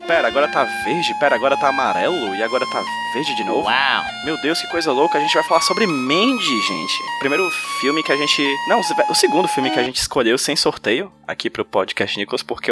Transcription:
0.03 F4 F5
0.43 G5
0.85 G#5
1.25 A#5
1.46 G#5
1.67 G5
1.87 G#5
2.06 F5
2.26 G5
2.46 C6
2.87 A#5
3.27 G#5
3.68 G5
4.08 F5
4.49 F5
4.70 G5
4.89 G#5
5.29 A#5
5.50 C#6
5.70 C6
5.90 D#6
6.09 C#6
6.28 D#6
6.47 C#6
6.67 C6
7.07 A#5
7.26 D#6
7.66 C#6
8.06 C6
8.45 A#5
8.85 G#5
9.24 G#5
9.63 D#4 F#5

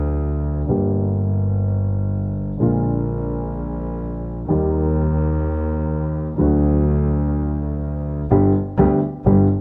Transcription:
Already playing: D2 D3 F#3 A3 F#4
0.67 G1 G2 D3 G3 A#3
0.71 G4
2.58 A#1 A#2 D3 G#3 A#3
2.62 F4
4.48 D#2 D#3 G3 A#3 G4
6.37 D2 D3 F#3 A3 F#4
8.30 G1 G2 D3 G3 B3 G4
8.78 D2 D3 G3 B3 G4
9.25 G1 G2 D3 G3 B3 G4

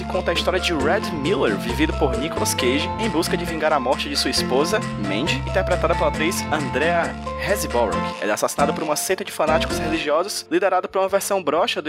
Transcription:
Already playing: D2 F5
0.13 C5, high bongo, maracas
0.35 D3 A3 C4 F4, high bongo, low bongo, short guiro, maracas
0.58 F5, high bongo, short guiro, maracas
0.80 F2 C3 F3 A3 C4 F4, high bongo, long guiro, maracas
1.02 C5, high bongo, maracas
1.13 C2
1.24 F3 A3 C4 F4, high bongo, short guiro, maracas
1.35 C2
1.46 F3 A3 C4 F4 E5, short guiro, maracas
1.69 C2 A#4, muted steel-string acoustic guitar stroke, high bongo, long guiro, maracas
1.92 E5, high bongo, maracas
2.13 A2 E3 A#3 C4 E4, high bongo, short guiro, maracas
2.36 G2 A4, low bongo, short guiro, maracas
2.57 F2 C3 F3 A3 C4 F4 C5, cowbell, long guiro, maracas
2.81 A4, maracas
2.91 C2
3.03 F3 A3 C4 F4, cowbell, short guiro, maracas
3.13 C2
3.25 F3 A3 C4 F4 F5, cowbell, short guiro, maracas
3.47 D2, muted steel-string acoustic guitar stroke, cowbell, long guiro, maracas
3.70 C5, maracas
3.92 D3 A3 C4 F4, cowbell, short guiro, maracas
4.14 F5, cowbell, short guiro, maracas
4.36 F2 C3 F3 A3 C4 F4, cowbell, long guiro, maracas
4.59 C5, maracas
4.70 C2
4.81 F3 A3 C4 F4, cowbell, short guiro, maracas
4.91 C2
5.03 F3 A3 C4 F4 E5, cowbell, short guiro, maracas
5.25 C2 A#4, muted steel-string acoustic guitar stroke, cowbell, long guiro, maracas
5.48 E5, maracas
5.70 E3 A#3 C4 E4, cowbell, short guiro, maracas
5.92 A4, cowbell, short guiro, maracas
6.14 F2 C3 F3 A3 C4 F4 C5, cowbell, long guiro, maracas
6.37 A4, maracas
6.47 C2
6.59 F3 A3 C4 F4, cowbell, short guiro, maracas
6.70 E2
6.81 F3 A3 C4 F4 F5, cowbell, short guiro, maracas
7.03 D2, muted steel-string acoustic guitar stroke, cowbell, long guiro, maracas
7.26 C5, maracas
7.46 D3 A3 C4 F4, cowbell, short guiro, maracas
7.70 F5, cowbell, short guiro, maracas
7.91 F2 F3 A3 C4 A4 C5 F5, cowbell, long guiro, maracas
8.58 F2 F3 A3 C4 A4 C5 F5, cowbell, long guiro, maracas
9.47 C2 G3 A#3 C4 A#4 C5 E5, cowbell, long guiro, maracas
9.70 F1 F2 C3 F3 A3 C4 F4 C5 F5, low bongo, long guiro, maracas

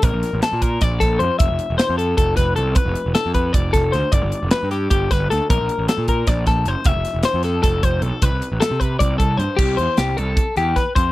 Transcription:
0.02 A#1 A#4, kick, closed hi-hat
0.14 A#1
0.23 snare, closed hi-hat
0.33 A1
0.42 A4, snare, closed hi-hat
0.53 A#2
0.62 A#4, kick, closed hi-hat
0.81 A#1 D5, kick, snare, closed hi-hat
1.00 A#1 A4, kick, snare, closed hi-hat
1.19 F2 C5, closed hi-hat
1.39 F1 E5, kick, closed hi-hat
1.50 F1
1.59 closed hi-hat
1.70 E1
1.78 C5, snare, closed hi-hat
1.89 F2
1.98 A4, closed hi-hat
2.17 F1 A4, kick, closed hi-hat
2.37 F1 B4, kick, snare, closed hi-hat
2.56 C2 A4, closed hi-hat
2.75 B4, kick, closed hi-hat
2.86 F1
2.95 closed hi-hat
3.06 E1
3.15 A4, snare, closed hi-hat
3.26 F2
3.34 B4, kick, closed hi-hat
3.53 F1 D5, kick, closed hi-hat
3.73 F1 A4, kick, snare, closed hi-hat
3.92 D2 C5, snare, closed hi-hat
4.12 G1 D5, kick, closed hi-hat
4.23 G1
4.32 closed hi-hat
4.43 F1
4.51 B4, snare, closed hi-hat
4.63 G2
4.71 G4, snare, closed hi-hat
4.90 G1 G4, kick, closed hi-hat
5.11 G1 B4, kick, snare, closed hi-hat
5.30 D2 A4, snare, closed hi-hat
5.50 A#1 A#4, kick, closed hi-hat
5.60 A#1
5.69 closed hi-hat
5.79 A1
5.88 A4, snare, closed hi-hat
5.98 A#2
6.08 A#4, kick, closed hi-hat
6.27 A#1 D5, kick, snare, closed hi-hat
6.46 A#1 A4, kick, snare, closed hi-hat
6.65 F#1 C5, closed hi-hat
6.84 F1 E5, kick, closed hi-hat
6.95 F1
7.05 snare, closed hi-hat
7.14 E1
7.23 C5, snare, closed hi-hat
7.34 F2
7.43 A4, snare, closed hi-hat
7.63 F1 A4, kick, snare, closed hi-hat
7.83 F1 C5, kick, closed hi-hat
8.02 B1 A4, closed hi-hat
8.22 C2 B4, kick, closed hi-hat
8.32 C2
8.42 closed hi-hat
8.52 A1
8.61 A4, snare, closed hi-hat
8.71 C3
8.80 B4, kick, closed hi-hat
8.99 C2 D5, kick, closed hi-hat
9.18 C2 A4, kick, closed hi-hat
9.38 G2 C5, closed hi-hat
9.57 C2 G4, kick, crash
9.77 E2 C5, closed hi-hat
9.97 C2 G4, snare, closed hi-hat
10.17 C2 A4, closed hi-hat
10.37 kick, closed hi-hat
10.56 E2 G4, snare, closed hi-hat
10.76 B4, kick, snare, closed hi-hat
10.95 F2 C5, kick, closed hi-hat

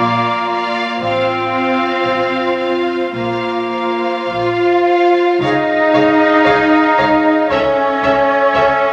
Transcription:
Already playing: A#3 F4 D5 F5
0.00 A#1
0.49 F4 D5 F5
1.00 A1 C4 F4 C5 F5
1.51 F4 C5 F5
2.05 A1
2.58 F4 C5 F5
3.12 A#1 A#3 F4 C5 F5
3.70 F4 C5 F5
4.29 A#1 F4 F5
4.85 F4 C5 F5
5.40 C#2 D#4 G#4 C#5 D#5 F5
5.94 C#2 G#4 C#5 F5
6.45 C#2 G#4 C#5 F5
6.98 C#2 G#4 C#5 F5
7.50 C#2 C#4 A4 C#5 E5
8.03 C#2 A4 C#5 E5
8.54 C#2 A4 C#5 E5

